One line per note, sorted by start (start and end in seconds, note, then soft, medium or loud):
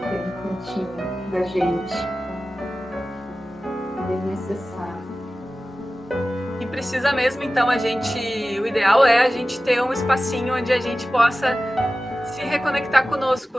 0.02 0.97 B1 soft
0.02 0.98 D5 medium
0.36 0.86 F#3 soft
0.67 0.96 B3 soft
0.67 0.96 F#4 soft
0.98 1.91 C2 soft
0.98 1.61 D#5 medium
1.32 1.81 F#3 soft
1.61 1.91 A3 soft
1.61 1.91 F#4 soft
1.61 1.93 F#5 medium
1.91 2.91 C#2 soft
1.91 2.59 E5 medium
2.27 2.80 F#3 soft
2.58 2.91 A3 soft
2.58 2.91 F#4 soft
2.58 2.93 D5 soft
2.92 3.97 C#2 soft
2.92 3.63 C#5 medium
3.28 3.86 F3 soft
3.63 3.97 B3 soft
3.63 3.97 C#4 soft
3.63 4.00 G#4 soft
3.97 6.09 F#2 soft
3.97 5.78 F#4 medium
4.37 4.95 A3 soft
4.72 5.29 F#3 soft
5.08 5.65 A3 soft
5.42 6.00 C#3 soft
5.78 6.13 A3 soft
6.11 8.04 F#2 soft
6.11 7.09 B4 medium
6.47 6.98 A3 soft
6.79 7.30 F#3 soft
7.08 7.63 A3 soft
7.08 7.42 C#5 soft
7.41 7.96 C#3 soft
7.41 7.59 D5 medium
7.56 7.75 F#5 medium
7.72 8.08 A3 soft
7.72 8.07 E5 medium
8.02 9.89 G#2 soft
8.02 8.71 F5 medium
8.41 8.92 C#4 soft
8.71 9.23 G#3 soft
8.71 8.88 C#5 medium
8.85 9.03 A4 medium
9.02 9.54 C#4 soft
9.02 9.95 B4 medium
9.34 9.84 F3 soft
9.66 9.97 C#4 soft
9.93 11.76 F#2 soft
9.93 10.87 A4 medium
10.26 10.76 A3 soft
10.57 11.06 F#3 soft
10.84 11.35 A3 soft
10.84 11.47 C#5 medium
11.17 11.67 C#3 soft
11.45 11.80 A3 soft
11.45 11.78 E5 medium
11.77 13.39 A1 soft
11.77 12.41 F#5 medium
12.10 12.60 A3 soft
12.39 12.91 F#3 soft
12.39 12.72 D5 medium
12.71 13.24 A3 soft
12.71 13.39 C#5 medium
13.04 13.39 A2 soft
13.36 13.39 A3 soft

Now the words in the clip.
ter um cantinho da gente. Bem necessário. E precisa mesmo, então, a gente. O ideal é a gente ter um espacinho onde a gente possa se reconectar conosco,